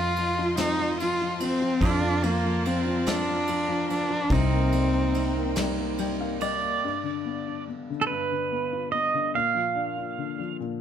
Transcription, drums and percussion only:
0.16 ride soft
0.57 snare medium
0.57 ride medium
1.00 ride medium
1.40 ride medium
1.81 kick medium
1.81 ride medium
2.23 ride medium
2.65 ride soft
3.06 snare medium
3.06 ride medium
3.47 ride medium
3.90 ride medium
4.30 kick medium
4.30 ride medium
4.72 ride soft
5.14 ride medium
5.56 snare medium
5.56 ride medium
5.98 ride medium
6.41 ride medium

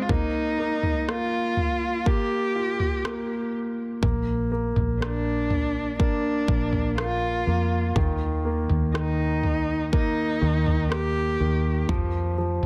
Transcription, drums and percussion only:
0.09 kick medium
0.09 floor tom medium
0.83 floor tom medium
1.09 cross-stick medium
1.57 floor tom medium
2.06 kick medium
2.80 floor tom soft
3.05 cross-stick medium
4.03 kick medium
4.03 floor tom medium
4.76 floor tom medium
5.02 cross-stick medium
5.50 floor tom medium
6.00 kick medium
6.48 kick medium
6.73 floor tom medium
6.98 cross-stick medium
7.96 kick medium
7.96 floor tom medium
8.70 floor tom medium
8.95 cross-stick medium
9.43 floor tom soft
9.93 kick medium
10.66 floor tom medium
10.92 cross-stick medium
11.89 kick medium
11.89 floor tom medium

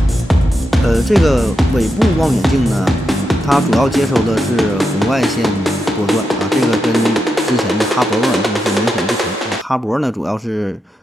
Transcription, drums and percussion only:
0.09 open hi-hat loud
0.20 closed hi-hat medium
0.30 kick loud
0.30 snare medium
0.30 closed hi-hat medium
0.41 closed hi-hat soft
0.52 open hi-hat loud
0.62 closed hi-hat soft
0.73 kick loud
0.73 snare medium
0.73 closed hi-hat soft
0.84 closed hi-hat soft
0.95 open hi-hat loud
1.05 closed hi-hat medium
1.16 kick loud
1.16 snare medium
1.16 closed hi-hat soft
1.27 closed hi-hat soft
1.37 open hi-hat loud
1.48 closed hi-hat soft
1.59 kick loud
1.59 snare medium
1.59 closed hi-hat soft
1.70 closed hi-hat soft
1.80 open hi-hat loud
1.91 closed hi-hat soft
2.02 kick loud
2.02 snare medium
2.02 closed hi-hat soft
2.12 closed hi-hat soft
2.23 open hi-hat loud
2.34 open hi-hat medium
2.44 kick loud
2.44 snare medium
2.55 closed hi-hat soft
2.66 open hi-hat loud
2.77 closed hi-hat soft
2.87 kick loud
2.87 snare medium
2.87 closed hi-hat soft
2.98 closed hi-hat soft
3.09 snare medium
3.09 open hi-hat loud
3.19 closed hi-hat soft
3.30 kick loud
3.30 snare medium
3.30 closed hi-hat soft
3.41 closed hi-hat soft
3.52 snare medium
3.52 open hi-hat loud
3.62 closed hi-hat soft
3.73 kick loud
3.73 snare medium
3.73 closed hi-hat soft
3.84 closed hi-hat soft
3.94 snare medium
3.94 open hi-hat loud
4.05 closed hi-hat soft
4.16 kick loud
4.16 snare medium
4.16 closed hi-hat soft
4.27 closed hi-hat soft
4.37 snare medium
4.37 open hi-hat loud
4.48 closed hi-hat soft
4.59 kick loud
4.59 snare medium
4.59 closed hi-hat medium
4.70 closed hi-hat soft
4.80 snare medium
4.80 open hi-hat loud
4.91 closed hi-hat medium
5.02 kick loud
5.02 snare medium
5.02 closed hi-hat soft
5.12 closed hi-hat soft
5.23 snare medium
5.23 open hi-hat loud
5.34 closed hi-hat medium
5.45 kick loud
5.45 snare medium
5.45 closed hi-hat medium
5.55 closed hi-hat soft
5.66 snare medium
5.66 open hi-hat loud
5.77 open hi-hat medium
5.87 kick loud
5.87 snare medium
5.87 closed hi-hat medium
5.98 closed hi-hat soft
6.09 snare medium
6.09 open hi-hat loud
6.20 closed hi-hat medium
6.30 kick loud
6.30 snare medium
6.30 closed hi-hat medium
6.41 snare medium
6.41 closed hi-hat soft
6.52 snare medium
6.52 open hi-hat loud
6.62 snare medium
6.62 closed hi-hat medium
6.73 kick loud
6.73 snare medium
6.73 closed hi-hat medium
6.84 snare medium
6.84 closed hi-hat soft
6.95 snare medium
6.95 open hi-hat loud
7.05 snare medium
7.05 closed hi-hat medium
7.16 kick loud
7.16 snare loud
7.16 closed hi-hat medium
7.27 snare medium
7.27 closed hi-hat soft
7.37 snare medium
7.37 open hi-hat loud
7.48 snare medium
7.59 kick loud
7.59 snare loud
7.59 closed hi-hat medium
7.70 snare medium
7.70 closed hi-hat soft
7.80 snare loud
7.80 open hi-hat loud
7.91 snare medium
7.91 closed hi-hat medium
8.02 kick loud
8.02 snare loud
8.02 closed hi-hat medium
8.13 snare medium
8.13 closed hi-hat soft
8.23 snare loud
8.23 open hi-hat loud
8.34 snare medium
8.34 closed hi-hat medium
8.44 kick loud
8.44 snare loud
8.44 closed hi-hat medium
8.55 snare medium
8.55 open hi-hat medium
8.66 snare loud
8.66 open hi-hat loud
8.77 snare medium
8.77 closed hi-hat medium
8.87 kick loud
8.87 snare loud
8.87 closed hi-hat medium
8.98 snare medium
8.98 closed hi-hat soft
9.09 snare loud
9.09 open hi-hat loud
9.20 snare medium
9.41 snare medium
9.52 snare medium

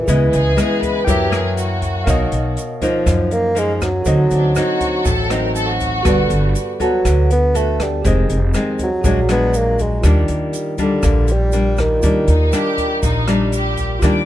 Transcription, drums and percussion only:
0.08 kick medium
0.08 closed hi-hat medium
0.08 shaker medium
0.33 closed hi-hat soft
0.33 shaker soft
0.58 cross-stick medium
0.58 closed hi-hat soft
0.58 shaker medium
0.82 kick soft
0.82 closed hi-hat soft
0.82 shaker soft
1.07 kick medium
1.07 closed hi-hat medium
1.07 shaker medium
1.33 cross-stick medium
1.33 closed hi-hat soft
1.33 shaker soft
1.57 closed hi-hat soft
1.57 shaker medium
1.82 kick soft
1.82 closed hi-hat soft
1.82 shaker soft
2.07 kick medium
2.07 cross-stick medium
2.07 closed hi-hat soft
2.07 shaker medium
2.32 closed hi-hat soft
2.32 shaker soft
2.57 closed hi-hat soft
2.57 shaker medium
2.81 kick soft
2.81 closed hi-hat soft
2.81 shaker soft
3.06 kick medium
3.06 cross-stick medium
3.06 closed hi-hat medium
3.06 shaker medium
3.31 closed hi-hat soft
3.31 shaker soft
3.56 closed hi-hat soft
3.56 shaker medium
3.81 kick soft
3.81 cross-stick medium
3.81 closed hi-hat soft
3.81 shaker soft
4.06 kick medium
4.06 closed hi-hat medium
4.06 shaker medium
4.31 closed hi-hat soft
4.31 shaker soft
4.55 cross-stick medium
4.55 closed hi-hat soft
4.55 shaker medium
4.81 kick soft
4.81 closed hi-hat soft
4.81 shaker soft
5.05 kick medium
5.05 closed hi-hat medium
5.05 shaker medium
5.30 cross-stick medium
5.30 closed hi-hat soft
5.30 shaker soft
5.55 closed hi-hat soft
5.55 shaker medium
5.80 kick soft
5.80 closed hi-hat soft
5.80 shaker soft
6.05 kick medium
6.05 cross-stick medium
6.05 closed hi-hat medium
6.05 shaker medium
6.30 closed hi-hat soft
6.30 shaker soft
6.55 closed hi-hat soft
6.55 shaker medium
6.80 kick soft
6.80 closed hi-hat soft
6.80 shaker soft
7.05 kick medium
7.05 cross-stick medium
7.05 closed hi-hat medium
7.05 shaker medium
7.31 closed hi-hat soft
7.31 shaker soft
7.55 closed hi-hat soft
7.55 shaker medium
7.80 kick soft
7.80 cross-stick medium
7.80 closed hi-hat soft
7.80 shaker soft
8.05 kick medium
8.05 closed hi-hat medium
8.05 shaker medium
8.30 closed hi-hat soft
8.30 shaker soft
8.54 cross-stick medium
8.54 closed hi-hat soft
8.54 shaker medium
8.79 kick soft
8.79 closed hi-hat soft
8.79 shaker soft
9.04 kick medium
9.04 closed hi-hat medium
9.04 shaker medium
9.29 cross-stick medium
9.29 closed hi-hat soft
9.29 shaker soft
9.54 closed hi-hat soft
9.54 shaker medium
9.79 kick soft
9.79 closed hi-hat soft
9.79 shaker soft
10.03 kick medium
10.03 cross-stick medium
10.03 closed hi-hat medium
10.03 shaker medium
10.28 closed hi-hat soft
10.28 shaker soft
10.53 closed hi-hat soft
10.53 shaker medium
10.78 kick soft
10.78 closed hi-hat soft
10.78 shaker soft
11.03 kick medium
11.03 cross-stick medium
11.03 closed hi-hat medium
11.03 shaker medium
11.28 closed hi-hat soft
11.28 shaker soft
11.52 closed hi-hat soft
11.52 shaker medium
11.77 kick soft
11.77 cross-stick medium
11.77 closed hi-hat soft
11.77 shaker soft
12.02 kick medium
12.02 closed hi-hat medium
12.02 shaker medium
12.28 closed hi-hat soft
12.28 shaker soft
12.53 cross-stick medium
12.53 closed hi-hat soft
12.53 shaker medium
12.78 kick soft
12.78 closed hi-hat soft
12.78 shaker soft
13.03 kick medium
13.03 closed hi-hat medium
13.03 shaker medium
13.28 cross-stick medium
13.28 closed hi-hat soft
13.28 shaker soft
13.52 closed hi-hat soft
13.52 shaker medium
13.77 kick soft
13.77 closed hi-hat soft
13.77 shaker soft
14.02 kick medium
14.02 cross-stick medium
14.02 closed hi-hat medium
14.02 shaker medium

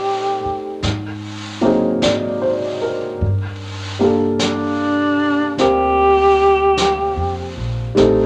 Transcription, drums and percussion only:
0.83 brush sweep soft
0.83 snare soft
2.02 brush sweep soft
2.02 snare soft
2.02 hi-hat pedal soft
3.21 brush sweep soft
4.39 brush sweep soft
4.39 snare soft
4.39 hi-hat pedal soft
5.58 brush sweep soft
5.58 snare soft
6.77 brush sweep soft
6.77 snare soft
6.77 hi-hat pedal soft
7.97 brush sweep soft
7.97 snare soft

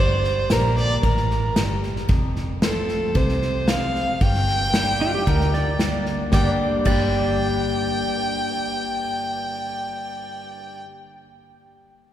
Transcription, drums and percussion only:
0.24 snare soft
0.50 snare medium
0.50 hi-hat pedal medium
0.77 snare soft
1.03 kick loud
1.03 snare soft
1.17 snare soft
1.31 snare soft
1.56 snare loud
1.56 hi-hat pedal medium
1.83 snare soft
1.96 snare soft
2.09 kick loud
2.09 snare soft
2.36 snare soft
2.62 snare loud
2.62 hi-hat pedal medium
2.88 snare soft
3.15 kick loud
3.15 snare soft
3.29 snare soft
3.42 snare soft
3.68 snare loud
3.68 hi-hat pedal medium
3.95 snare soft
4.21 kick loud
4.21 snare soft
4.34 snare soft
4.47 snare soft
4.74 snare loud
4.74 hi-hat pedal medium
5.00 snare soft
5.27 kick loud
5.27 snare soft
5.40 snare soft
5.53 snare soft
5.79 snare medium
5.79 hi-hat pedal medium
6.06 snare soft
6.32 kick loud
6.32 snare medium
6.85 kick loud
6.85 crash medium

